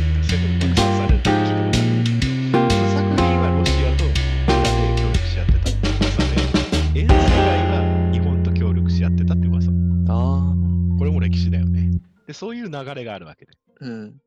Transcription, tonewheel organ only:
0, 0, Header, 1, 2, 480
1, 0, Start_track
1, 0, Key_signature, -4, "minor"
1, 0, Tempo, 482315
1, 1244, Time_signature, 4, 2, 24, 8
1, 4128, Tempo, 508044
1, 6048, Tempo, 548446
1, 7008, Tempo, 566038
1, 12544, End_track
2, 0, Start_track
2, 0, Title_t, "Tonewheel organ"
2, 0, Program_c, 0, 16
2, 0, Note_on_c, 0, 39, 87
2, 272, Note_off_c, 0, 39, 0
2, 291, Note_on_c, 0, 41, 66
2, 753, Note_off_c, 0, 41, 0
2, 768, Note_on_c, 0, 43, 76
2, 1064, Note_off_c, 0, 43, 0
2, 1089, Note_on_c, 0, 43, 39
2, 1167, Note_off_c, 0, 43, 0
2, 1247, Note_on_c, 0, 44, 69
2, 1710, Note_off_c, 0, 44, 0
2, 1723, Note_on_c, 0, 46, 82
2, 2188, Note_off_c, 0, 46, 0
2, 2208, Note_on_c, 0, 48, 75
2, 2670, Note_off_c, 0, 48, 0
2, 2689, Note_on_c, 0, 43, 87
2, 3151, Note_off_c, 0, 43, 0
2, 3167, Note_on_c, 0, 41, 71
2, 3631, Note_off_c, 0, 41, 0
2, 3645, Note_on_c, 0, 37, 85
2, 4114, Note_off_c, 0, 37, 0
2, 4135, Note_on_c, 0, 36, 72
2, 4583, Note_off_c, 0, 36, 0
2, 4596, Note_on_c, 0, 34, 77
2, 5055, Note_off_c, 0, 34, 0
2, 5071, Note_on_c, 0, 29, 69
2, 5539, Note_off_c, 0, 29, 0
2, 5551, Note_on_c, 0, 31, 76
2, 6033, Note_off_c, 0, 31, 0
2, 6050, Note_on_c, 0, 36, 73
2, 6341, Note_off_c, 0, 36, 0
2, 6363, Note_on_c, 0, 36, 33
2, 6442, Note_off_c, 0, 36, 0
2, 6525, Note_on_c, 0, 39, 83
2, 6996, Note_off_c, 0, 39, 0
2, 7009, Note_on_c, 0, 41, 74
2, 10986, Note_off_c, 0, 41, 0
2, 12544, End_track
0, 0, End_of_file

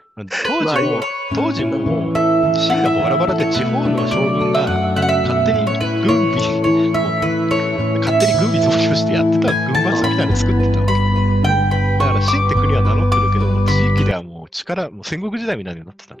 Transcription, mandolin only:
0, 0, Header, 1, 2, 480
1, 0, Start_track
1, 0, Key_signature, 3, "major"
1, 0, Tempo, 562852
1, 1107, Time_signature, 4, 2, 24, 8
1, 12036, End_track
2, 0, Start_track
2, 0, Title_t, "Mandolin"
2, 0, Program_c, 0, 25
2, 384, Note_on_c, 0, 71, 53
2, 632, Note_off_c, 0, 71, 0
2, 645, Note_on_c, 0, 73, 52
2, 857, Note_off_c, 0, 73, 0
2, 867, Note_on_c, 0, 73, 55
2, 1831, Note_off_c, 0, 73, 0
2, 1834, Note_on_c, 0, 76, 53
2, 2300, Note_on_c, 0, 78, 55
2, 2325, Note_off_c, 0, 76, 0
2, 2428, Note_off_c, 0, 78, 0
2, 2435, Note_on_c, 0, 76, 55
2, 2896, Note_off_c, 0, 76, 0
2, 2899, Note_on_c, 0, 73, 52
2, 3021, Note_off_c, 0, 73, 0
2, 3024, Note_on_c, 0, 71, 48
2, 3361, Note_off_c, 0, 71, 0
2, 3390, Note_on_c, 0, 73, 51
2, 3501, Note_off_c, 0, 73, 0
2, 3507, Note_on_c, 0, 74, 56
2, 3877, Note_on_c, 0, 76, 60
2, 3879, Note_off_c, 0, 74, 0
2, 3980, Note_off_c, 0, 76, 0
2, 3984, Note_on_c, 0, 78, 55
2, 4223, Note_off_c, 0, 78, 0
2, 4233, Note_on_c, 0, 78, 60
2, 4240, Note_on_c, 0, 76, 51
2, 4262, Note_off_c, 0, 78, 0
2, 4280, Note_off_c, 0, 76, 0
2, 4284, Note_on_c, 0, 78, 57
2, 4338, Note_on_c, 0, 76, 66
2, 4348, Note_off_c, 0, 78, 0
2, 4830, Note_off_c, 0, 76, 0
2, 4833, Note_on_c, 0, 73, 59
2, 4947, Note_off_c, 0, 73, 0
2, 4951, Note_on_c, 0, 71, 59
2, 5186, Note_off_c, 0, 71, 0
2, 5190, Note_on_c, 0, 73, 67
2, 5636, Note_off_c, 0, 73, 0
2, 5662, Note_on_c, 0, 73, 52
2, 5912, Note_off_c, 0, 73, 0
2, 5922, Note_on_c, 0, 76, 59
2, 6160, Note_on_c, 0, 71, 62
2, 6162, Note_off_c, 0, 76, 0
2, 6400, Note_off_c, 0, 71, 0
2, 6403, Note_on_c, 0, 73, 64
2, 6877, Note_off_c, 0, 73, 0
2, 6881, Note_on_c, 0, 76, 58
2, 8082, Note_on_c, 0, 80, 64
2, 8110, Note_off_c, 0, 76, 0
2, 8298, Note_off_c, 0, 80, 0
2, 8312, Note_on_c, 0, 81, 62
2, 8556, Note_off_c, 0, 81, 0
2, 8561, Note_on_c, 0, 83, 64
2, 9268, Note_off_c, 0, 83, 0
2, 9278, Note_on_c, 0, 83, 65
2, 9719, Note_off_c, 0, 83, 0
2, 9760, Note_on_c, 0, 79, 66
2, 9985, Note_off_c, 0, 79, 0
2, 9989, Note_on_c, 0, 83, 65
2, 10232, Note_off_c, 0, 83, 0
2, 10235, Note_on_c, 0, 85, 67
2, 10470, Note_off_c, 0, 85, 0
2, 10473, Note_on_c, 0, 86, 72
2, 11177, Note_off_c, 0, 86, 0
2, 11187, Note_on_c, 0, 86, 76
2, 11632, Note_off_c, 0, 86, 0
2, 11664, Note_on_c, 0, 83, 68
2, 11911, Note_off_c, 0, 83, 0
2, 11918, Note_on_c, 0, 71, 55
2, 12036, Note_off_c, 0, 71, 0
2, 12036, End_track
0, 0, End_of_file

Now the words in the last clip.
当時も、当時も、秦がバラバラで地方の将軍が勝手に軍備、もう、く勝手に軍備増強してやってた軍閥みたいなの作ってたわけ。うん。だから秦って国は名乗ってるけども、地域ではもう力、もう戦国時代みたいになってたの。